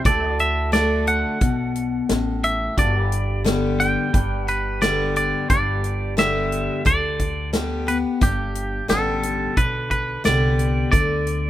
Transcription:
0.05 1.23 D2 medium
0.05 0.71 D3 medium
0.05 0.25 G4 medium
0.05 2.75 A4 medium
0.05 0.37 D5 medium
0.05 0.32 E5 medium
0.05 kick loud
0.05 closed hi-hat medium
0.25 2.75 F#4 medium
0.32 2.76 D5 medium
0.39 0.73 E5 medium
0.39 closed hi-hat medium
0.72 1.37 D3 medium
0.72 1.38 A3 medium
0.72 1.38 D4 medium
0.72 1.39 F#4 medium
0.72 1.07 D5 loud
0.72 snare loud
0.72 closed hi-hat medium
1.07 2.40 F#5 medium
1.07 closed hi-hat medium
1.41 1.99 B1 medium
1.41 2.06 B2 medium
1.41 kick loud
1.41 closed hi-hat medium
1.76 closed hi-hat medium
2.09 2.67 A1 medium
2.09 2.74 A2 medium
2.09 snare loud
2.09 closed hi-hat medium
2.44 2.78 E5 medium
2.44 closed hi-hat medium
2.77 3.95 G1 medium
2.77 4.07 G2 medium
2.77 2.97 F#4 medium
2.77 3.03 A4 medium
2.77 3.42 D5 medium
2.77 4.13 D5 medium
2.77 kick loud
2.77 closed hi-hat medium
2.97 4.12 G4 medium
3.03 4.13 B4 medium
3.12 closed hi-hat medium
3.44 4.10 D3 medium
3.44 4.10 G3 medium
3.44 4.10 B3 medium
3.44 4.11 G4 medium
3.44 snare loud
3.44 closed hi-hat medium
3.80 4.45 G5 medium
3.80 closed hi-hat medium
4.14 5.31 G1 medium
4.14 5.43 G2 medium
4.14 5.48 G4 medium
4.14 5.49 B4 medium
4.14 5.49 D5 medium
4.14 kick loud
4.14 closed hi-hat medium
4.45 4.83 B4 medium
4.45 4.78 F#5 medium
4.45 closed hi-hat medium
4.81 5.46 D3 medium
4.81 5.46 G3 medium
4.81 5.47 B3 medium
4.81 5.47 G4 medium
4.81 5.16 D5 medium
4.81 snare loud
4.81 closed hi-hat medium
5.16 5.49 D5 medium
5.16 closed hi-hat medium
5.50 6.67 G1 medium
5.50 6.79 G2 medium
5.50 10.89 G4 medium
5.50 10.90 B4 medium
5.50 6.14 D5 medium
5.50 10.90 D5 medium
5.50 kick loud
5.50 closed hi-hat medium
5.84 closed hi-hat medium
6.17 6.82 D3 medium
6.17 6.82 G3 medium
6.17 6.83 B3 medium
6.17 6.83 G4 loud
6.17 6.86 E5 loud
6.17 snare loud
6.17 closed hi-hat medium
6.52 closed hi-hat medium
6.85 8.03 D2 medium
6.85 7.52 D3 medium
6.85 7.50 D5 medium
6.85 kick loud
6.85 closed hi-hat medium
7.20 kick medium
7.20 closed hi-hat medium
7.53 7.86 D3 medium
7.53 7.86 G3 medium
7.53 7.86 B3 medium
7.53 7.85 G4 medium
7.53 snare loud
7.53 closed hi-hat medium
7.87 8.21 B3 soft
7.87 8.20 G4 medium
7.87 7.97 B4 medium
7.87 closed hi-hat medium
8.21 8.80 G1 loud
8.21 9.50 G2 medium
8.21 8.89 G4 medium
8.21 kick loud
8.21 closed hi-hat medium
8.55 closed hi-hat medium
8.88 9.47 A1 medium
8.88 9.53 D3 medium
8.88 9.54 G3 loud
8.88 9.54 B3 loud
8.88 9.54 G4 loud
8.88 9.60 A4 medium
8.88 snare loud
8.88 closed hi-hat medium
9.23 closed hi-hat medium
9.57 10.15 B1 medium
9.57 10.23 D3 medium
9.57 9.90 B4 medium
9.57 kick loud
9.57 closed hi-hat medium
9.91 10.25 B4 medium
9.91 kick medium
9.91 closed hi-hat medium
10.24 10.83 C2 medium
10.24 10.89 D3 medium
10.24 10.90 G3 medium
10.24 10.90 B3 medium
10.24 10.90 G4 medium
10.24 10.90 D5 medium
10.24 snare loud
10.24 closed hi-hat medium
10.59 closed hi-hat medium
10.92 11.50 D2 medium
10.92 11.50 D3 medium
10.92 11.50 D5 medium
10.92 kick loud
10.92 closed hi-hat medium
11.27 closed hi-hat medium

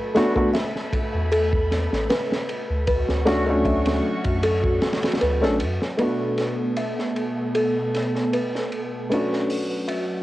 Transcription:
0.00 2.84 A4 medium
0.00 2.84 B5 medium
0.15 0.31 A3 loud
0.15 0.31 B3 medium
0.15 0.31 D4 medium
0.15 0.32 F#4 loud
0.15 snare medium
0.15 ride medium
0.35 0.47 A3 medium
0.35 0.48 B3 medium
0.35 0.48 D4 medium
0.35 0.48 F#4 medium
0.35 kick medium
0.53 1.28 E5 loud
0.53 snare loud
0.53 ride medium
0.76 snare soft
0.93 kick medium
0.93 ride medium
1.14 1.88 E2 medium
1.32 2.06 A4 medium
1.32 ride medium
1.53 kick medium
1.71 snare soft
1.71 ride medium
1.92 2.08 A1 medium
1.92 snare soft
2.10 2.84 B4 medium
2.10 snare loud
2.10 ride medium
2.32 snare medium
2.49 ride medium
2.70 3.04 D2 loud
2.87 5.96 F#4 medium
2.87 3.11 B4 medium
2.87 5.96 C#6 medium
2.87 kick medium
2.87 ride medium
3.09 4.01 D2 medium
3.09 snare soft
3.25 3.42 A3 loud
3.25 3.42 C#4 medium
3.25 3.43 D4 medium
3.25 3.43 F#4 loud
3.25 snare loud
3.25 ride medium
3.46 5.37 A3 medium
3.46 5.38 C#4 medium
3.46 5.39 D4 medium
3.46 5.39 F#4 loud
3.65 4.40 E5 loud
3.65 kick medium
3.65 ride medium
3.86 snare loud
3.86 ride medium
4.24 4.79 F#2 medium
4.24 kick medium
4.24 ride medium
4.43 5.18 A4 medium
4.43 ride medium
4.64 kick medium
4.82 snare medium
4.82 ride medium
4.93 snare medium
4.93 ride medium
5.03 snare medium
5.03 ride medium
5.12 snare medium
5.12 ride medium
5.21 5.44 D2 loud
5.21 5.95 B4 medium
5.21 snare soft
5.21 ride medium
5.42 5.62 A1 medium
5.42 5.54 A3 medium
5.42 5.54 C#4 medium
5.42 5.54 D4 medium
5.42 5.55 A4 medium
5.42 snare soft
5.60 5.79 F#2 loud
5.60 ride medium
5.82 snare soft
5.97 9.06 A3 medium
5.97 9.07 B3 medium
5.97 9.06 B3 medium
5.97 9.07 D4 medium
5.97 9.07 A4 medium
5.97 6.23 B4 medium
5.97 ride medium
6.01 9.08 F#4 medium
6.38 snare soft
6.38 ride medium
6.77 7.51 E5 medium
6.77 ride medium
6.99 snare soft
7.16 ride medium
7.55 8.29 A4 medium
7.55 ride medium
7.94 snare soft
7.94 ride medium
8.15 snare soft
8.33 9.07 B4 medium
8.33 ride medium
8.55 snare soft
8.72 ride medium
9.10 10.23 A3 medium
9.10 10.23 C#4 medium
9.10 10.23 D4 medium
9.10 10.23 F#4 medium
9.10 9.34 B4 medium
9.10 ride medium
9.14 10.23 F#4 medium
9.33 snare soft
9.50 open hi-hat medium
9.88 10.23 E5 medium
9.88 ride medium

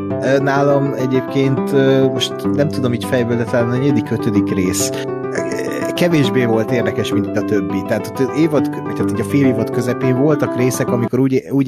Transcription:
0.00 0.16 G2 medium
0.00 0.16 D3 medium
0.00 0.46 G4 medium
0.00 0.25 A4 medium
0.00 1.00 C5 medium
0.00 1.08 D5 medium
0.10 2.01 C3 medium
0.26 0.85 A4 medium
0.40 1.63 F#4 medium
0.56 1.97 G4 medium
0.69 1.14 E4 medium
0.86 2.17 A4 medium
0.99 1.43 D4 medium
1.14 1.73 E4 medium
1.28 1.87 C4 medium
1.43 3.11 D4 medium
1.57 2.50 G3 medium
1.73 3.30 E4 medium
1.87 3.09 C4 medium
2.02 2.50 C3 medium
2.16 3.66 F#4 medium
2.31 3.60 G4 medium
2.44 4.34 G2 medium
2.60 3.18 E5 medium
2.73 3.53 C5 medium
3.03 3.47 B3 medium
3.18 4.22 E5 medium
3.32 3.76 A4 medium
3.47 4.55 B3 medium
3.60 4.19 G4 medium
3.76 4.93 A4 medium
3.89 4.83 D3 medium
4.06 4.55 B4 medium
4.19 5.14 G4 medium
4.35 4.83 G2 medium
4.49 5.68 C5 medium
4.65 5.76 D5 medium
4.80 6.67 C3 medium
4.94 5.52 A4 medium
5.08 6.30 F#4 medium
5.23 6.65 G4 medium
5.37 5.81 E4 medium
5.52 6.84 A4 medium
5.67 6.10 D4 medium
5.81 6.40 E4 medium
5.96 6.52 C4 medium
6.10 7.78 D4 medium
6.24 7.16 G3 medium
6.40 7.97 E4 medium
6.53 7.76 C4 medium
6.68 7.16 C3 medium
6.82 8.28 F#4 medium
6.98 8.28 G4 medium
7.12 8.99 G2 medium
7.27 7.85 E5 medium
7.41 8.21 C5 medium
7.57 8.67 D5 medium
7.70 8.15 B3 medium
7.85 8.89 E5 medium
8.00 8.43 A4 medium
8.15 9.20 B3 medium
8.28 8.85 G4 medium
8.43 9.58 A4 medium
8.57 9.48 D3 medium
8.73 9.20 B4 medium
8.85 9.79 G4 medium
9.00 9.48 G2 medium
9.14 10.33 C5 medium
9.30 10.41 D5 medium
9.44 11.08 C3 medium
9.58 10.16 A4 medium
9.73 10.94 F#4 medium
9.88 11.08 G4 medium
10.02 10.46 E4 medium
10.16 11.08 A4 medium
10.30 10.73 D4 medium
10.46 11.02 E4 medium
10.59 11.08 C4 medium
10.74 11.08 D4 medium
10.88 11.08 G3 medium
11.03 11.08 E4 medium

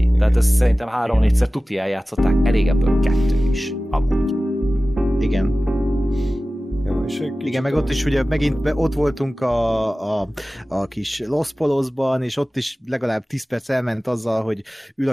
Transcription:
0.00 0.74 A#1 loud
1.13 1.43 A#1 loud
2.18 3.53 F1 loud
2.18 2.82 F2 loud
2.18 2.82 G#3 medium
2.18 2.83 C4 medium
2.18 2.83 D#4 medium
2.18 2.83 G4 loud
2.86 4.00 F2 loud
2.86 4.00 G#3 medium
2.86 4.00 C4 medium
2.86 4.00 D#4 medium
2.86 4.00 G4 loud
3.92 4.22 F1 medium
4.11 4.74 F2 medium
4.11 4.74 G#3 medium
4.11 4.75 C4 medium
4.11 4.75 D#4 medium
4.11 4.75 G4 loud
4.62 4.92 F#1 medium
4.96 6.32 G1 loud
4.96 5.61 G2 medium
4.96 5.61 A#3 medium
4.96 5.61 C#4 medium
4.96 5.61 F4 medium
4.96 5.62 G4 loud
5.66 6.79 G2 medium
5.66 6.79 A#3 medium
5.66 6.80 C#4 medium
5.66 6.80 F4 medium
5.66 6.80 G4 loud
6.71 7.01 G1 medium
6.90 7.53 G2 loud
6.90 7.54 A#3 medium
6.90 7.54 C#4 medium
6.90 7.54 F4 medium
6.90 7.54 G4 loud
7.76 9.11 G#1 loud
7.76 8.40 G#2 loud
7.76 8.40 A#3 medium
7.76 8.41 C4 medium
7.76 8.41 D#4 medium
7.76 8.41 G4 loud
8.44 9.58 G#2 medium
8.44 9.58 A#3 medium
8.44 9.58 C4 medium
8.44 9.58 D#4 medium
8.44 9.58 G4 loud
9.50 9.80 G#1 loud
9.68 10.32 G#2 medium
9.68 10.32 A#3 medium
9.68 10.32 C4 medium
9.68 10.33 D#4 medium
9.68 10.33 G4 loud
10.20 10.50 A1 medium
10.54 11.90 A#1 loud
10.54 11.19 A#2 loud
10.54 11.19 G#3 medium
10.54 11.19 C4 medium
10.54 11.19 C#4 medium
10.54 11.20 F4 loud
11.23 12.37 A#2 medium
11.23 12.37 G#3 medium
11.23 12.37 C4 medium
11.23 12.37 C#4 medium
11.23 12.37 F4 loud
12.29 12.59 A#1 medium
12.48 13.12 A#2 medium
12.48 13.12 G#3 medium
12.48 13.12 C4 medium
12.48 13.12 C#4 medium
12.48 13.12 F4 loud

